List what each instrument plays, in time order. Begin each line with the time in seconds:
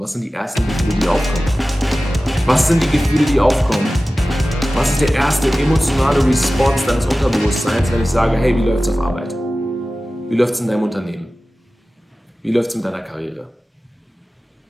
0.56 detuned saw bass F1, overdriven electric guitar F3, kick, closed hi-hat, high bongo
0.68 snare
0.79 kick, closed hi-hat, high conga
0.90 overdriven electric guitar F3, closed hi-hat, high bongo
1.01 snare, clap, closed hi-hat
1.13 overdriven electric guitar G#3, snare, high bongo
1.24 closed hi-hat
1.35 overdriven electric guitar D#3, closed hi-hat, high conga
1.46 detuned saw bass G1, kick, closed hi-hat, high bongo
1.59 snare
1.68 closed hi-hat, high bongo
1.71 closed hi-hat
1.81 snare, closed hi-hat
1.92 overdriven electric guitar A#3, snare, clap, closed hi-hat, high conga
2.03 overdriven electric guitar F3, high bongo
2.14 kick, closed hi-hat
2.26 snare, closed hi-hat, high bongo, low conga
2.37 overdriven electric guitar F3, kick, closed hi-hat
2.48 snare
2.59 kick, closed hi-hat, high bongo, high conga
2.71 overdriven electric guitar F3, closed hi-hat
2.82 snare, clap, closed hi-hat, open hi-hat, high bongo
2.93 overdriven electric guitar G#3, snare, low conga
3.05 kick, closed hi-hat
3.14 overdriven electric guitar D#3, snare, closed hi-hat, high bongo, high conga
3.27 detuned saw bass G#1, closed hi-hat
3.38 high bongo, low conga
3.50 snare, closed hi-hat
3.61 kick, closed hi-hat
3.72 overdriven electric guitar A#3, clap, closed hi-hat, high bongo, high conga
3.84 overdriven electric guitar F3, snare
3.94 kick, closed hi-hat, high bongo
4.07 closed hi-hat, low conga
4.17 detuned saw bass F1, overdriven electric guitar F3, analog synth pad G#3 C4 F4, kick, closed hi-hat
4.28 snare, high bongo
4.40 kick, closed hi-hat, high conga
4.51 overdriven electric guitar F3, closed hi-hat, high bongo
4.62 snare, clap, closed hi-hat
4.74 overdriven electric guitar G#3, snare
4.85 closed hi-hat, high bongo
4.97 overdriven electric guitar D#3, closed hi-hat, high conga
5.08 detuned saw bass G1, kick, closed hi-hat, high bongo
5.20 snare
5.30 closed hi-hat
5.42 snare, closed hi-hat, high bongo
5.53 overdriven electric guitar A#3, snare, clap, closed hi-hat, high conga
5.65 overdriven electric guitar F3, high bongo
5.75 kick, closed hi-hat
5.87 snare, closed hi-hat, low conga
5.98 overdriven electric guitar F3, kick, closed hi-hat, high bongo
6.10 snare
6.20 kick, closed hi-hat, high bongo, high conga
6.32 overdriven electric guitar F3, closed hi-hat
6.44 snare, clap, closed hi-hat, open hi-hat
6.54 overdriven electric guitar G#3, snare, high bongo, low conga
6.66 kick, closed hi-hat
6.76 overdriven electric guitar D#3, snare, closed hi-hat, high bongo, high conga
6.88 detuned saw bass G#1, closed hi-hat
7.00 low conga
7.10 snare, closed hi-hat, high bongo
7.22 kick, closed hi-hat
7.33 overdriven electric guitar A#3, snare, clap, closed hi-hat, high bongo, high conga
7.45 overdriven electric guitar F3, kick
7.56 closed hi-hat
7.67 snare, closed hi-hat, high bongo, low conga
7.79 detuned saw bass F1, overdriven electric guitar F3, analog synth pad G#3 C4 F4, kick, floor tom